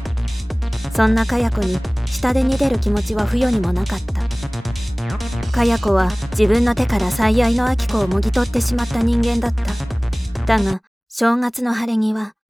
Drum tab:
CC |----------------|----------------|----------------|x---------------|
HH |xxoxxxoxxxoxxxox|xxoxxxoxxxoxxxox|xxoxxxoxxxoxxxox|xxoxxxoxxxoxxxox|
BD |o---o---o---o---|o---o---o-o-o---|o---o-----------|o---o---o-o-o---|

CC |----------------|----------------|
HH |xxoxxxoxxxoxxxox|xxoxxxoxxxoxxxox|
BD |o---o---o---o---|o---o---o-o-o---|